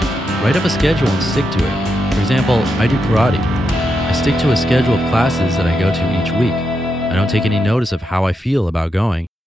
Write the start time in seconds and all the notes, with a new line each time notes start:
Already playing: C3 E3 G3 C4 E4
0.01 C3, kick, snare, closed hi-hat
0.28 G2 C4, closed hi-hat
0.54 E4, closed hi-hat
0.80 A1 G3, kick, closed hi-hat
1.06 C3, snare, closed hi-hat
1.21 A1
1.32 G3, closed hi-hat
1.59 G1 G2 D3 G3 B3 D4 G4, kick, closed hi-hat
1.85 G1 D3, closed hi-hat
2.12 D3, kick, snare, closed hi-hat
2.38 D2 B3, closed hi-hat
2.64 D4, snare
2.90 G1 G3, high tom
3.04 high tom
3.16 F#1 D3, mid tom
3.43 E1 G3, floor tom
3.56 floor tom
3.68 E1 E2 B2 E3 G#3 B3 E4, kick, ride
3.73 G#3 B3 E4